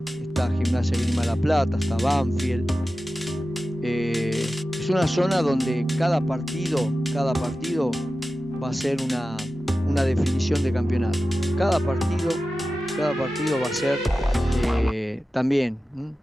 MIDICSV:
0, 0, Header, 1, 7, 480
1, 0, Start_track
1, 0, Key_signature, -4, "minor"
1, 0, Tempo, 582524
1, 59, Time_signature, 4, 2, 24, 8
1, 12299, End_track
2, 0, Start_track
2, 0, Title_t, "Tine electric piano"
2, 0, Program_c, 0, 4
2, 297, Note_on_c, 0, 41, 79
2, 297, Note_on_c, 0, 63, 78
2, 297, Note_on_c, 0, 67, 91
2, 298, Note_on_c, 0, 56, 76
2, 298, Note_on_c, 0, 60, 76
2, 2195, Note_off_c, 0, 41, 0
2, 2195, Note_off_c, 0, 63, 0
2, 2195, Note_off_c, 0, 67, 0
2, 2196, Note_off_c, 0, 56, 0
2, 2196, Note_off_c, 0, 60, 0
2, 2216, Note_on_c, 0, 60, 83
2, 2217, Note_on_c, 0, 41, 92
2, 2217, Note_on_c, 0, 56, 82
2, 2217, Note_on_c, 0, 63, 81
2, 2218, Note_on_c, 0, 67, 96
2, 2327, Note_off_c, 0, 41, 0
2, 2327, Note_off_c, 0, 56, 0
2, 2327, Note_off_c, 0, 60, 0
2, 2327, Note_off_c, 0, 63, 0
2, 2327, Note_off_c, 0, 67, 0
2, 4136, Note_on_c, 0, 58, 76
2, 4137, Note_on_c, 0, 51, 79
2, 4137, Note_on_c, 0, 60, 75
2, 4137, Note_on_c, 0, 65, 74
2, 4137, Note_on_c, 0, 67, 88
2, 6035, Note_off_c, 0, 51, 0
2, 6035, Note_off_c, 0, 58, 0
2, 6035, Note_off_c, 0, 60, 0
2, 6035, Note_off_c, 0, 65, 0
2, 6035, Note_off_c, 0, 67, 0
2, 6056, Note_on_c, 0, 51, 88
2, 6056, Note_on_c, 0, 65, 82
2, 6057, Note_on_c, 0, 58, 79
2, 6057, Note_on_c, 0, 60, 86
2, 6057, Note_on_c, 0, 67, 100
2, 6166, Note_off_c, 0, 51, 0
2, 6167, Note_off_c, 0, 58, 0
2, 6167, Note_off_c, 0, 60, 0
2, 6167, Note_off_c, 0, 65, 0
2, 6167, Note_off_c, 0, 67, 0
2, 7977, Note_on_c, 0, 63, 77
2, 7978, Note_on_c, 0, 41, 85
2, 7978, Note_on_c, 0, 56, 75
2, 7978, Note_on_c, 0, 60, 73
2, 7978, Note_on_c, 0, 67, 88
2, 9876, Note_off_c, 0, 41, 0
2, 9876, Note_off_c, 0, 56, 0
2, 9876, Note_off_c, 0, 60, 0
2, 9876, Note_off_c, 0, 63, 0
2, 9876, Note_off_c, 0, 67, 0
2, 9897, Note_on_c, 0, 60, 85
2, 9898, Note_on_c, 0, 67, 104
2, 9899, Note_on_c, 0, 41, 88
2, 9899, Note_on_c, 0, 56, 80
2, 9899, Note_on_c, 0, 63, 85
2, 10007, Note_off_c, 0, 60, 0
2, 10008, Note_off_c, 0, 41, 0
2, 10008, Note_off_c, 0, 56, 0
2, 10008, Note_off_c, 0, 63, 0
2, 10008, Note_off_c, 0, 67, 0
2, 11818, Note_on_c, 0, 58, 85
2, 11818, Note_on_c, 0, 60, 81
2, 11818, Note_on_c, 0, 67, 98
2, 11819, Note_on_c, 0, 65, 79
2, 12299, Note_off_c, 0, 58, 0
2, 12299, Note_off_c, 0, 60, 0
2, 12299, Note_off_c, 0, 65, 0
2, 12299, Note_off_c, 0, 67, 0
2, 12299, End_track
3, 0, Start_track
3, 0, Title_t, "Ambient pad"
3, 0, Program_c, 1, 92
3, 0, Note_on_c, 1, 67, 94
3, 56, Note_on_c, 1, 65, 80
3, 57, Note_on_c, 1, 51, 88
3, 57, Note_on_c, 1, 56, 81
3, 3864, Note_off_c, 1, 65, 0
3, 3865, Note_off_c, 1, 56, 0
3, 3898, Note_on_c, 1, 58, 80
3, 3898, Note_on_c, 1, 60, 79
3, 7705, Note_off_c, 1, 51, 0
3, 7705, Note_off_c, 1, 58, 0
3, 7705, Note_off_c, 1, 60, 0
3, 7705, Note_off_c, 1, 67, 0
3, 7739, Note_on_c, 1, 51, 90
3, 7739, Note_on_c, 1, 56, 79
3, 7739, Note_on_c, 1, 67, 92
3, 7740, Note_on_c, 1, 65, 80
3, 11546, Note_off_c, 1, 51, 0
3, 11546, Note_off_c, 1, 56, 0
3, 11546, Note_off_c, 1, 65, 0
3, 11546, Note_off_c, 1, 67, 0
3, 11578, Note_on_c, 1, 51, 92
3, 11579, Note_on_c, 1, 58, 88
3, 11579, Note_on_c, 1, 60, 82
3, 11579, Note_on_c, 1, 67, 99
3, 12299, Note_off_c, 1, 51, 0
3, 12299, Note_off_c, 1, 58, 0
3, 12299, Note_off_c, 1, 60, 0
3, 12299, Note_off_c, 1, 67, 0
3, 12299, End_track
4, 0, Start_track
4, 0, Title_t, "Wobble bass"
4, 0, Program_c, 2, 39
4, 11580, Note_on_c, 2, 27, 99
4, 11804, Note_off_c, 2, 27, 0
4, 12058, Note_on_c, 2, 36, 96
4, 12299, Note_off_c, 2, 36, 0
4, 12299, End_track
5, 0, Start_track
5, 0, Title_t, "FM bass"
5, 0, Program_c, 3, 39
5, 11821, Note_on_c, 3, 27, 92
5, 12045, Note_off_c, 3, 27, 0
5, 12299, End_track
6, 0, Start_track
6, 0, Title_t, "Riser"
6, 0, Program_c, 4, 103
6, 7738, Note_on_c, 4, 60, 73
6, 11578, Note_off_c, 4, 60, 0
6, 12299, End_track
7, 0, Start_track
7, 0, Title_t, "Drums"
7, 56, Note_on_c, 9, 42, 69
7, 139, Note_off_c, 9, 42, 0
7, 297, Note_on_c, 9, 42, 59
7, 379, Note_off_c, 9, 42, 0
7, 537, Note_on_c, 9, 42, 71
7, 620, Note_off_c, 9, 42, 0
7, 775, Note_on_c, 9, 42, 60
7, 812, Note_off_c, 9, 42, 0
7, 812, Note_on_c, 9, 42, 47
7, 849, Note_off_c, 9, 42, 0
7, 849, Note_on_c, 9, 42, 38
7, 888, Note_off_c, 9, 42, 0
7, 888, Note_on_c, 9, 42, 33
7, 922, Note_off_c, 9, 42, 0
7, 922, Note_on_c, 9, 42, 28
7, 945, Note_off_c, 9, 42, 0
7, 945, Note_on_c, 9, 42, 24
7, 968, Note_off_c, 9, 42, 0
7, 968, Note_on_c, 9, 42, 19
7, 990, Note_off_c, 9, 42, 0
7, 990, Note_on_c, 9, 42, 16
7, 1014, Note_off_c, 9, 42, 0
7, 1014, Note_on_c, 9, 42, 78
7, 1096, Note_off_c, 9, 42, 0
7, 1496, Note_on_c, 9, 42, 76
7, 1578, Note_off_c, 9, 42, 0
7, 1641, Note_on_c, 9, 42, 61
7, 1723, Note_off_c, 9, 42, 0
7, 1734, Note_on_c, 9, 42, 63
7, 1816, Note_off_c, 9, 42, 0
7, 1974, Note_on_c, 9, 42, 69
7, 2056, Note_off_c, 9, 42, 0
7, 2214, Note_on_c, 9, 42, 61
7, 2296, Note_off_c, 9, 42, 0
7, 2362, Note_on_c, 9, 42, 34
7, 2444, Note_off_c, 9, 42, 0
7, 2455, Note_on_c, 9, 42, 30
7, 2527, Note_off_c, 9, 42, 0
7, 2527, Note_on_c, 9, 42, 37
7, 2600, Note_off_c, 9, 42, 0
7, 2600, Note_on_c, 9, 42, 48
7, 2645, Note_off_c, 9, 42, 0
7, 2645, Note_on_c, 9, 42, 62
7, 2693, Note_off_c, 9, 42, 0
7, 2693, Note_on_c, 9, 42, 59
7, 2775, Note_off_c, 9, 42, 0
7, 2934, Note_on_c, 9, 42, 74
7, 3016, Note_off_c, 9, 42, 0
7, 3415, Note_on_c, 9, 42, 71
7, 3497, Note_off_c, 9, 42, 0
7, 3562, Note_on_c, 9, 42, 26
7, 3586, Note_off_c, 9, 42, 0
7, 3586, Note_on_c, 9, 42, 29
7, 3610, Note_off_c, 9, 42, 0
7, 3610, Note_on_c, 9, 42, 33
7, 3633, Note_off_c, 9, 42, 0
7, 3633, Note_on_c, 9, 42, 37
7, 3657, Note_off_c, 9, 42, 0
7, 3657, Note_on_c, 9, 42, 64
7, 3693, Note_off_c, 9, 42, 0
7, 3693, Note_on_c, 9, 42, 41
7, 3730, Note_off_c, 9, 42, 0
7, 3730, Note_on_c, 9, 42, 47
7, 3768, Note_off_c, 9, 42, 0
7, 3768, Note_on_c, 9, 42, 49
7, 3851, Note_off_c, 9, 42, 0
7, 3897, Note_on_c, 9, 42, 68
7, 3980, Note_off_c, 9, 42, 0
7, 4137, Note_on_c, 9, 42, 57
7, 4220, Note_off_c, 9, 42, 0
7, 4376, Note_on_c, 9, 42, 68
7, 4459, Note_off_c, 9, 42, 0
7, 4617, Note_on_c, 9, 42, 57
7, 4699, Note_off_c, 9, 42, 0
7, 4856, Note_on_c, 9, 42, 70
7, 4938, Note_off_c, 9, 42, 0
7, 5336, Note_on_c, 9, 42, 71
7, 5419, Note_off_c, 9, 42, 0
7, 5484, Note_on_c, 9, 42, 53
7, 5566, Note_off_c, 9, 42, 0
7, 5577, Note_on_c, 9, 42, 61
7, 5660, Note_off_c, 9, 42, 0
7, 5816, Note_on_c, 9, 42, 67
7, 5898, Note_off_c, 9, 42, 0
7, 6058, Note_on_c, 9, 42, 57
7, 6132, Note_off_c, 9, 42, 0
7, 6132, Note_on_c, 9, 42, 31
7, 6215, Note_off_c, 9, 42, 0
7, 6297, Note_on_c, 9, 42, 69
7, 6380, Note_off_c, 9, 42, 0
7, 6536, Note_on_c, 9, 42, 57
7, 6618, Note_off_c, 9, 42, 0
7, 6776, Note_on_c, 9, 42, 68
7, 6858, Note_off_c, 9, 42, 0
7, 7256, Note_on_c, 9, 42, 73
7, 7339, Note_off_c, 9, 42, 0
7, 7403, Note_on_c, 9, 42, 55
7, 7486, Note_off_c, 9, 42, 0
7, 7495, Note_on_c, 9, 42, 60
7, 7578, Note_off_c, 9, 42, 0
7, 7736, Note_on_c, 9, 42, 73
7, 7818, Note_off_c, 9, 42, 0
7, 7976, Note_on_c, 9, 42, 57
7, 8059, Note_off_c, 9, 42, 0
7, 8217, Note_on_c, 9, 42, 66
7, 8299, Note_off_c, 9, 42, 0
7, 8455, Note_on_c, 9, 42, 58
7, 8538, Note_off_c, 9, 42, 0
7, 8696, Note_on_c, 9, 42, 73
7, 8778, Note_off_c, 9, 42, 0
7, 9176, Note_on_c, 9, 42, 71
7, 9258, Note_off_c, 9, 42, 0
7, 9323, Note_on_c, 9, 42, 57
7, 9405, Note_off_c, 9, 42, 0
7, 9416, Note_on_c, 9, 42, 61
7, 9498, Note_off_c, 9, 42, 0
7, 9656, Note_on_c, 9, 42, 70
7, 9738, Note_off_c, 9, 42, 0
7, 9897, Note_on_c, 9, 42, 66
7, 9980, Note_off_c, 9, 42, 0
7, 10044, Note_on_c, 9, 42, 34
7, 10127, Note_off_c, 9, 42, 0
7, 10137, Note_on_c, 9, 42, 69
7, 10219, Note_off_c, 9, 42, 0
7, 10377, Note_on_c, 9, 42, 58
7, 10460, Note_off_c, 9, 42, 0
7, 10617, Note_on_c, 9, 42, 78
7, 10699, Note_off_c, 9, 42, 0
7, 11006, Note_on_c, 9, 42, 34
7, 11088, Note_off_c, 9, 42, 0
7, 11099, Note_on_c, 9, 42, 81
7, 11182, Note_off_c, 9, 42, 0
7, 11244, Note_on_c, 9, 42, 60
7, 11326, Note_off_c, 9, 42, 0
7, 11337, Note_on_c, 9, 42, 62
7, 11420, Note_off_c, 9, 42, 0
7, 11577, Note_on_c, 9, 42, 79
7, 11577, Note_on_c, 9, 49, 98
7, 11580, Note_on_c, 9, 36, 113
7, 11659, Note_off_c, 9, 42, 0
7, 11659, Note_off_c, 9, 49, 0
7, 11662, Note_off_c, 9, 36, 0
7, 11817, Note_on_c, 9, 42, 72
7, 11900, Note_off_c, 9, 42, 0
7, 11965, Note_on_c, 9, 42, 35
7, 12048, Note_off_c, 9, 42, 0
7, 12058, Note_on_c, 9, 38, 119
7, 12058, Note_on_c, 9, 42, 76
7, 12140, Note_off_c, 9, 38, 0
7, 12140, Note_off_c, 9, 42, 0
7, 12299, End_track
0, 0, End_of_file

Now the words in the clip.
está Gimnasia Grima La Plata, está Banfield. Eh, es una zona donde cada partido, cada partido va a ser una, una definición de campeonato. Cada partido, cada partido va a ser eh, también